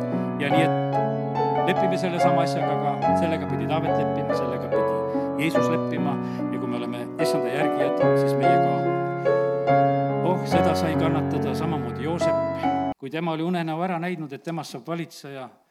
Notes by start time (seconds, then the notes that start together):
Already playing: B2 F#3 D4 F#4 G#4 B4 C#5 D5 E5
0.12 F#3
0.50 C#5 F#5
0.54 C#3
0.93 A3 E5 G#5
1.35 A4 F#5 A5
1.55 D5 F#5
1.76 E5 G#5
2.18 C#5 F5
2.23 C#3
2.61 D5 F#5
2.66 G#3
3.02 E5 G#5
3.07 F#2
3.48 C#3
3.86 C#5 F#5
3.91 A3
4.29 B4 D5
4.72 E4 A4 C#5
5.14 C#4
5.55 B2 B4 D5
5.97 F#3
6.39 D4
7.19 F#4 B4 E5
7.60 D4 D5 F#5
7.80 B4 D5
8.00 C#3 G#4 C#5
8.43 F3 C#5 F5
8.85 F4
9.25 A4 C#5
9.67 C#3 C#5 F5
10.10 G#3
10.51 F#2 C#5 F#5
10.94 C#3
11.35 A3
12.21 E4 E5
12.63 C#4 F#5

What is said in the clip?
ja nii, et lepime sellesama asjaga ka, sellega pidi Taavet leppima, sellega pidi Jeesus leppima ja kui me oleme issanda järgijad, siis meie ka oh, seda sai kannatada samamoodi Joosep, kui tema oli unenäo ära näinud, et temast saab valitseja,